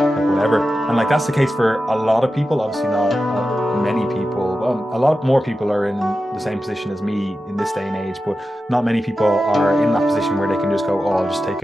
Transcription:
Already playing: D3 E4 D5
0.00 D4
0.17 B4
0.35 A4
0.40 A3
0.47 A3
0.54 A3
0.61 A3
0.69 A3
0.75 A3
0.83 A3
0.98 B3
2.66 E5
2.73 D4 D5
3.11 B2 B3 B4
3.35 A3 A4
3.49 A3
3.54 F#3 F#4
5.98 F#4 F#5
7.58 A4 A5
9.17 E4 E5
9.54 D3 D4 D5
9.96 D4 D5
10.16 E4
10.20 E5
10.37 D4 D5
11.11 F#4
11.18 E4 E5

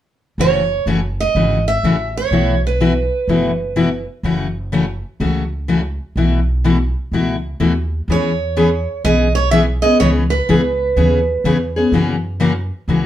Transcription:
0.38 F#1 C#3 E3 A3 C#4 F#4 C#5
0.86 F#1 C#3 E3 A3 C#4 F#4
1.20 D#5
1.35 G#1 C#3 E3 A3 C#4 F#4
1.68 E5
1.83 A1 C#3 E3 A3 C#4 F#4
2.17 C#5
2.31 B1 B2 E3 A3 E4 F#4
2.67 B4
2.80 B2 E3 A3 E4 F#4
3.28 F#1 B2 E3 A3 E4 F#4
3.76 B2 E3 A3 E4 F#4
4.23 F#1 C#3 E3 A3 C#4 F#4
4.72 C#3 E3 A3 C#4 F#4
5.20 C#2 C#3 E3 A3 C#4 F#4
5.68 C#3 E3 A3 C#4 F#4
6.16 B1 B2 E3 A3 E4 F#4
6.64 B2 E3 A3 E4 F#4
7.12 C#2 B2 E3 A3 E4 F#4
7.60 D#2 B2 E3 A3 E4 F#4
8.08 E2 E3 B3 C#4 G#4 C#5
8.57 E3 B3 C#4 G#4
9.04 B1 E3 B3 C#4 G#4 D#5
9.35 C#5
9.51 E3 B3 C#4 G#4 E5
9.82 B3 C#4 G#4 D#5
10.00 C#2 C#3 E3 B3 C#4 G#4 C#5
10.30 B4
10.49 C#2 C#3 E3 B3 C#4 G#4
10.96 D#2 C#3 E3 B3 C#4 G#4
11.44 E2 C#3 E3 B3 C#4 G#4
11.76 B3 C#4 G#4
11.92 F#2 C#3 E3 A#3 C#4 F#4
12.40 C#3 E3 A#3 C#4 F#4
12.88 C#2 C#3 E3 A#3 C#4 F#4

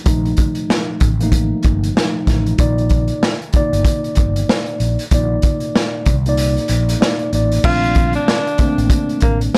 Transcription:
0.04 A#1 A#2 F3 A3 D#4, kick, closed hi-hat
0.25 closed hi-hat
0.37 kick, closed hi-hat
0.55 closed hi-hat
0.70 snare
1.00 A1, kick, closed hi-hat
1.20 F3 A3 A#3 D#4, closed hi-hat
1.32 kick, closed hi-hat
1.63 G1, kick, closed hi-hat
1.84 closed hi-hat
1.95 A#2 F3 A3 D#4, snare
2.25 A1 A#2 F3 A3 D#4, kick, snare, closed hi-hat
2.46 closed hi-hat
2.58 A#1 A#2 A#3 D#4 D5, kick, closed hi-hat
2.78 closed hi-hat
2.89 kick, closed hi-hat
3.08 closed hi-hat
3.23 snare
3.42 closed hi-hat
3.53 A#2 A#3 D#4 D5, kick, closed hi-hat
3.73 G1, closed hi-hat
3.85 kick, closed hi-hat
4.04 closed hi-hat
4.15 G1, kick, closed hi-hat
4.36 closed hi-hat
4.49 snare
4.66 closed hi-hat
4.80 A#1, closed hi-hat
4.99 closed hi-hat
5.11 A#1 A#2 A#3 D#4 D5, kick, closed hi-hat
5.42 kick, closed hi-hat
5.60 closed hi-hat
5.76 snare
6.06 C2, kick, closed hi-hat
6.26 A#2 A#3 D#4 D5, closed hi-hat
6.37 closed hi-hat
6.57 closed hi-hat
6.68 A#1, closed hi-hat
6.89 closed hi-hat
6.98 A#2 A#3 D#4 D5
7.02 snare
7.19 closed hi-hat
7.32 A1 A#2 A#3 D#4 D5, closed hi-hat
7.52 closed hi-hat
7.63 A#1 A#2 A3 C4 D4 F4, kick, crash
7.83 closed hi-hat
7.95 kick, closed hi-hat
8.13 D4, closed hi-hat
8.28 snare
8.47 closed hi-hat
8.58 A3 A#3 C4 D4, kick, closed hi-hat
8.78 A1, closed hi-hat
8.90 kick, closed hi-hat
9.09 closed hi-hat
9.20 A1 A#3, kick, closed hi-hat
9.41 closed hi-hat
9.55 snare

